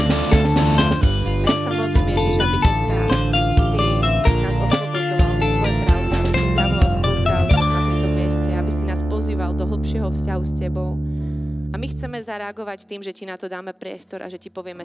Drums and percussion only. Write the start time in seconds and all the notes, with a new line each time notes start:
0.09 snare
0.32 kick, snare
0.44 snare
0.56 snare
0.79 snare
0.91 snare
1.03 kick, crash
1.26 closed hi-hat
1.49 snare, closed hi-hat
1.72 snare, closed hi-hat
1.95 kick, closed hi-hat
2.18 closed hi-hat
2.42 closed hi-hat
2.64 kick, closed hi-hat
2.88 closed hi-hat
3.11 snare, closed hi-hat
3.34 snare, closed hi-hat
3.57 kick, closed hi-hat
3.81 closed hi-hat
4.04 closed hi-hat
4.27 kick, closed hi-hat
4.50 closed hi-hat
4.73 snare, closed hi-hat
4.96 closed hi-hat
5.19 kick, closed hi-hat
5.42 closed hi-hat
5.65 closed hi-hat
5.89 kick, closed hi-hat
6.13 snare
6.24 snare
6.36 snare
6.48 high tom
6.59 high tom
6.71 mid tom
6.82 kick, mid tom
6.94 mid tom
7.05 mid tom
7.17 floor tom
7.29 floor tom
7.39 floor tom
7.51 kick, crash